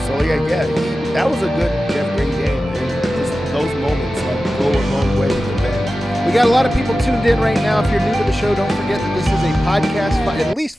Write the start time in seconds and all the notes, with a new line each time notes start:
Already playing: G1 F3 G3 B3 D4 G4 B4 F5 G5 D6
0.20 D#2 D#3 A#4 D5, kick, closed hi-hat, tambourine
0.48 D#2 G3 A#3 A#4, closed hi-hat, tambourine
0.62 closed hi-hat
0.76 D#2 A#3 D4 A#4, snare, closed hi-hat, tambourine
1.04 D#2 D#3 G3, closed hi-hat, tambourine
1.19 closed hi-hat
1.33 D#2 A#3 D4 G4 D5, closed hi-hat, tambourine
1.61 A#1 A#3 D4, kick, closed hi-hat
1.89 G2 G3 G4 D5, snare, closed hi-hat, tambourine
2.18 D#2 D4 A#4, kick, closed hi-hat, tambourine
2.32 closed hi-hat
2.45 F1 F2 A4 C5 D5 E5 A5, kick, closed hi-hat, tambourine
2.75 F1 E3 A3, closed hi-hat, tambourine
2.89 closed hi-hat
3.03 F1 A3 C4 B4, snare, closed hi-hat, tambourine
3.32 F1 E3, closed hi-hat, tambourine
3.46 closed hi-hat
3.60 F1 A3 C4 A4, closed hi-hat, tambourine
3.88 F1 A3 C4, kick, closed hi-hat, tambourine
4.16 F1 E3 E4 A4 C5, snare, tambourine
4.45 F1 C4, snare, tambourine
4.59 snare
4.73 G1 G2 B4 D5 F5 G5 D6, kick, crash
4.88 closed hi-hat
5.02 G1 D3, kick, closed hi-hat
5.16 closed hi-hat
5.30 G1 F3 B4, snare, closed hi-hat, tambourine
5.44 closed hi-hat
5.58 G1 B3 D5, kick, closed hi-hat
5.73 snare, closed hi-hat
5.87 G1 G3 D4 G4 F5, closed hi-hat
6.01 closed hi-hat
6.15 B3, closed hi-hat
6.29 closed hi-hat
6.43 G1 D3 F3 G4, snare, closed hi-hat, tambourine
6.57 closed hi-hat
6.71 G1 F3 G3, closed hi-hat
6.85 closed hi-hat
7.00 G1 G2 D5 F5, kick, closed hi-hat
7.14 closed hi-hat
7.28 D3 G5, kick, closed hi-hat
7.42 closed hi-hat
7.56 G1 F3 B4 F5, snare, closed hi-hat, tambourine
7.71 closed hi-hat
7.85 G1 B3, kick, closed hi-hat
8.00 snare, closed hi-hat
8.13 G1 G3 D4 G4 G5, closed hi-hat
8.27 kick, closed hi-hat
8.41 G1 B3, closed hi-hat
8.56 closed hi-hat
8.69 G1 D3 F3 G4 A5, snare, closed hi-hat, tambourine
8.98 G1 F3 G3, closed hi-hat
9.26 D#2 D#3 A#4 D5 G5, kick, crash
9.41 closed hi-hat
9.54 D#2 G3, kick, closed hi-hat
9.69 closed hi-hat
9.82 D#2 G3 A#4, snare, closed hi-hat, tambourine
9.98 closed hi-hat
10.10 D#2 A#3 D4 F5, kick, closed hi-hat
10.26 snare, closed hi-hat
10.39 D#2 A#3 D4 G4 D#5, closed hi-hat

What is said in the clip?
So yeah yeah he that was a good Jeff Green game. And just those moments like go a long way with the vet. We got a lot of people tuned in right now. If you're new to the show don't forget that this is a podcast at least